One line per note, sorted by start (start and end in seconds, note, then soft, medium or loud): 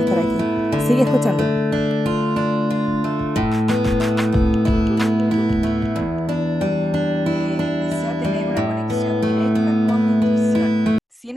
0.00 0.74 A2 medium
0.00 0.39 A3 soft
0.00 0.80 B3 soft
0.07 0.79 E4 medium
0.39 1.38 A3 soft
0.72 3.35 D3 medium
1.07 1.71 D4 medium
1.39 3.04 A3 soft
1.72 2.35 D4 medium
2.06 2.69 F4 medium
2.36 3.41 D4 soft
2.70 3.42 F4 medium
3.04 3.72 A3 soft
3.36 5.97 A2 medium
3.69 4.32 B3 medium
4.00 5.62 A3 soft
4.32 4.97 B3 soft
4.65 5.31 E4 medium
4.97 6.28 B3 soft
5.31 6.32 E4 medium
5.63 6.03 A3 soft
5.96 8.57 E2 medium
6.29 6.93 D4 soft
6.61 8.23 G3 soft
6.94 7.58 D4 medium
7.26 7.91 E4 soft
7.59 8.64 D4 soft
7.91 9.88 E4 medium
8.25 8.64 G3 soft
8.57 10.98 A2 medium
8.90 9.54 B3 soft
9.22 10.86 A3 soft
9.55 10.21 B3 medium
9.88 10.53 E4 medium
10.22 10.98 B3 soft
10.55 10.98 E4 medium
10.86 10.98 A3 soft